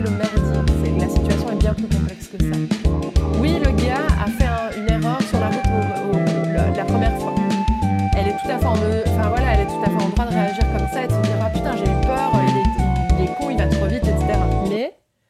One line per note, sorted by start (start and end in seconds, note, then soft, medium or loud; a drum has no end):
0.00 0.15 G2 medium
0.06 0.22 F5 medium
0.06 hi-hat pedal medium
0.06 ride medium
0.23 0.36 E5 medium
0.23 snare loud
0.23 ride medium
0.35 0.67 D2 medium
0.35 0.60 D3 medium
0.35 0.61 G3 medium
0.35 0.61 C4 medium
0.35 0.61 F4 medium
0.35 0.65 C5 medium
0.35 kick medium
0.35 hi-hat pedal medium
0.35 low conga medium
0.54 ride medium
0.66 1.04 D#2 medium
0.66 1.60 D#3 medium
0.66 1.61 G#3 medium
0.66 1.60 C#4 medium
0.66 1.61 F4 medium
0.66 kick loud
0.66 hi-hat pedal medium
0.66 ride medium
0.85 ride medium
0.99 hi-hat pedal medium
0.99 high conga medium
0.99 low conga medium
1.16 1.39 D#2 medium
1.16 kick medium
1.16 ride medium
1.30 snare loud
1.30 hi-hat pedal medium
1.30 ride medium
1.47 ride medium
1.60 1.74 D#2 medium
1.60 kick medium
1.60 hi-hat pedal medium
1.60 low conga medium
1.77 muted fretless electric bass stroke soft
1.77 ride medium
1.77 high conga medium
1.91 2.04 D#2 medium
1.91 hi-hat pedal medium
1.91 ride medium
1.91 low conga medium
2.09 ride medium
2.22 muted fretless electric bass stroke soft
2.22 hi-hat pedal medium
2.40 2.63 D#3 medium
2.40 kick medium
2.40 ride medium
2.40 high conga medium
2.53 hi-hat pedal medium
2.53 ride medium
2.71 snare loud
2.71 ride medium
2.84 2.98 D#2 medium
2.84 3.09 D#3 medium
2.84 3.09 G#3 medium
2.84 3.09 C#4 medium
2.84 3.09 F4 medium
2.84 kick medium
2.84 hi-hat pedal medium
2.84 low conga medium
3.02 ride medium
3.15 3.52 D#2 medium
3.15 4.09 D#3 medium
3.15 4.09 G#3 medium
3.15 4.09 C#4 medium
3.15 4.09 G4 medium
3.15 kick loud
3.15 hi-hat pedal medium
3.15 ride medium
3.33 snare soft
3.33 ride medium
3.47 hi-hat pedal medium
3.47 high conga medium
3.47 low conga medium
3.64 3.88 D#2 medium
3.64 kick medium
3.64 ride medium
3.78 snare medium
3.78 hi-hat pedal medium
3.78 ride medium
3.96 ride medium
4.09 4.22 D#2 medium
4.09 4.38 G5 medium
4.09 kick medium
4.09 hi-hat pedal medium
4.09 low conga medium
4.27 muted fretless electric bass stroke soft
4.27 snare soft
4.27 ride medium
4.27 high conga medium
4.39 4.53 D#2 medium
4.39 4.68 G#5 medium
4.39 kick medium
4.39 hi-hat pedal medium
4.39 ride medium
4.39 high conga medium
4.58 ride medium
4.70 4.99 F5 medium
4.70 muted fretless electric bass stroke soft
4.70 hi-hat pedal medium
4.88 5.12 D#3 medium
4.88 kick medium
4.88 ride medium
4.88 high conga medium
5.02 5.31 D#5 medium
5.02 hi-hat pedal medium
5.02 ride medium
5.20 snare loud
5.20 ride medium
5.32 5.46 F#2 medium
5.32 5.57 D#3 medium
5.32 5.57 G#3 medium
5.32 5.58 C#4 medium
5.32 5.58 G4 medium
5.32 5.62 C#5 medium
5.32 6.14 G5 medium
5.32 snare medium
5.32 hi-hat pedal medium
5.32 high conga medium
5.32 low conga medium
5.51 snare medium
5.64 5.87 G2 medium
5.64 5.88 D3 medium
5.64 5.88 G3 medium
5.64 5.89 C4 medium
5.64 5.89 F4 medium
5.64 kick medium
5.64 ride medium
5.82 ride medium
5.95 6.44 D3 medium
5.95 6.44 G3 medium
5.95 6.44 C4 soft
5.95 6.44 G4 medium
5.95 hi-hat pedal medium
6.12 6.59 E3 medium
6.12 6.59 E5 medium
6.12 ride medium
6.27 snare medium
6.27 ride medium
6.44 ride medium
6.57 6.70 F2 medium
6.57 7.50 D3 medium
6.57 7.51 G3 medium
6.57 7.51 C4 medium
6.57 7.51 F4 medium
6.57 6.91 F5 medium
6.57 hi-hat pedal medium
6.57 low conga medium
6.75 ride medium
6.88 7.02 G2 medium
6.88 7.20 G5 medium
6.88 ride medium
7.06 kick medium
7.06 ride soft
7.19 7.84 A5 medium
7.19 muted fretless electric bass stroke soft
7.19 hi-hat pedal medium
7.36 7.60 G3 medium
7.36 ride medium
7.36 high conga medium
7.50 snare medium
7.50 ride medium
7.68 kick medium
7.68 ride medium
7.68 high conga medium
7.81 8.05 G2 medium
7.81 8.61 G5 medium
7.81 hi-hat pedal medium
7.81 low conga medium
7.99 ride medium
8.12 8.26 F2 medium
8.12 8.37 E3 medium
8.12 8.37 A3 medium
8.12 8.37 D4 medium
8.12 8.37 G4 medium
8.12 kick loud
8.12 ride medium
8.30 ride medium
8.44 8.92 E3 medium
8.44 8.93 A3 medium
8.44 8.93 D4 medium
8.44 8.93 G4 medium
8.44 muted fretless electric bass stroke soft
8.44 hi-hat pedal medium
8.61 8.95 F2 medium
8.61 9.09 E5 medium
8.61 ride medium
8.75 snare medium
8.75 ride medium
8.92 ride medium
9.05 9.29 F2 medium
9.05 9.99 E3 medium
9.05 9.99 A3 medium
9.05 10.00 D4 medium
9.05 10.00 G4 medium
9.05 9.39 F5 medium
9.05 hi-hat pedal medium
9.05 low conga medium
9.23 ride soft
9.37 9.61 C2 medium
9.37 9.70 G5 medium
9.37 ride medium
9.54 kick medium
9.54 snare soft
9.54 ride medium
9.68 10.04 A5 medium
9.68 muted fretless electric bass stroke soft
9.68 hi-hat pedal medium
9.86 10.09 F3 medium
9.86 ride soft
9.86 high conga medium
9.99 snare medium
9.99 ride medium
10.16 kick medium
10.16 ride medium
10.16 high conga medium
10.30 10.43 F3 medium
10.30 11.06 G5 medium
10.30 hi-hat pedal medium
10.30 low conga medium
10.48 snare soft
10.48 ride medium
10.61 10.84 C2 medium
10.61 10.85 E3 medium
10.61 10.86 A3 soft
10.61 10.86 D4 medium
10.61 10.86 G4 medium
10.61 kick loud
10.61 ride medium
10.79 ride medium
10.92 11.40 E3 medium
10.92 11.40 A3 medium
10.92 11.41 D4 medium
10.92 11.41 G4 medium
10.92 hi-hat pedal medium
11.09 11.54 A2 medium
11.09 11.56 E5 medium
11.09 ride medium
11.23 snare medium
11.23 ride medium
11.41 ride medium
11.54 11.67 A#1 medium
11.54 12.47 E3 medium
11.54 12.47 A3 medium
11.54 12.47 D4 medium
11.54 12.47 G4 medium
11.54 11.87 F5 medium
11.54 hi-hat pedal medium
11.54 low conga medium
11.72 ride medium
11.85 11.98 C2 medium
11.85 12.16 G5 medium
11.85 ride medium
12.03 kick medium
12.03 ride soft
12.16 12.80 A5 loud
12.16 muted fretless electric bass stroke soft
12.16 hi-hat pedal medium
12.33 12.57 C3 medium
12.33 snare soft
12.33 ride medium
12.33 high conga medium
12.47 snare medium
12.47 ride medium
12.65 kick medium
12.65 ride medium
12.65 high conga medium
12.78 13.01 C2 medium
12.78 13.61 F#5 medium
12.78 hi-hat pedal medium
12.78 low conga medium
12.96 ride medium
13.09 13.23 D2 medium
13.09 13.33 E3 medium
13.09 13.34 A3 medium
13.09 13.34 D4 medium
13.09 13.34 F#4 medium
13.09 kick medium
13.09 ride medium
13.27 ride medium
13.41 13.89 E3 medium
13.41 13.89 A3 medium
13.41 13.90 D4 medium
13.41 13.89 E4 medium
13.41 muted fretless electric bass stroke soft
13.41 hi-hat pedal medium
13.58 13.91 D2 medium
13.58 14.03 D5 medium
13.58 ride medium
13.72 snare loud
13.72 ride medium
13.89 ride medium
14.02 14.25 D2 medium
14.02 14.77 E3 medium
14.02 14.77 A3 medium
14.02 14.77 D4 medium
14.02 14.77 F#4 medium
14.02 14.19 E5 medium
14.02 snare soft
14.02 hi-hat pedal medium
14.02 low conga medium
14.20 14.66 F#5 medium
14.20 ride medium
14.34 14.57 A1 medium
14.34 ride medium
14.51 ride medium
14.65 muted fretless electric bass stroke soft
14.65 hi-hat pedal medium